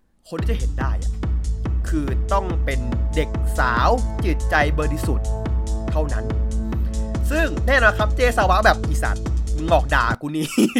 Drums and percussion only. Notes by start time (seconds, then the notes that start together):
0.39 kick
0.60 open hi-hat
0.81 kick
1.02 open hi-hat
1.23 kick
1.44 open hi-hat
1.65 kick
1.87 open hi-hat
2.08 kick
2.29 open hi-hat
2.50 kick
2.71 open hi-hat
2.92 kick
3.13 open hi-hat
3.34 kick
3.56 open hi-hat
3.77 kick
3.98 open hi-hat
4.19 kick
4.40 open hi-hat
4.61 kick
4.82 open hi-hat
5.03 kick
5.25 open hi-hat
5.46 kick
5.67 open hi-hat
5.88 kick
6.09 open hi-hat
6.30 kick
6.51 open hi-hat
6.72 kick
6.94 open hi-hat
7.15 kick, closed hi-hat
7.26 closed hi-hat
7.36 open hi-hat
7.47 closed hi-hat
7.57 kick, closed hi-hat
7.68 closed hi-hat
7.78 open hi-hat
7.89 closed hi-hat
7.99 kick, closed hi-hat
8.10 closed hi-hat
8.20 open hi-hat
8.31 closed hi-hat
8.41 kick, closed hi-hat
8.53 closed hi-hat
8.63 open hi-hat
8.74 closed hi-hat
8.84 kick, closed hi-hat
8.95 closed hi-hat
9.05 open hi-hat
9.16 closed hi-hat
9.26 kick, closed hi-hat
9.37 closed hi-hat
9.47 open hi-hat
9.58 closed hi-hat
9.68 kick, closed hi-hat
9.79 closed hi-hat
9.89 open hi-hat
10.00 closed hi-hat
10.10 kick, closed hi-hat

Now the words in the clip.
คนที่จะเห็นได้อะคือต้องเป็นเด็กสาวจิตใจบริสุทธิ์เท่านั้นซึ่งแน่นอนครับเจสาวะแบบอีสัตว์มึงหลอกด่ากูนี่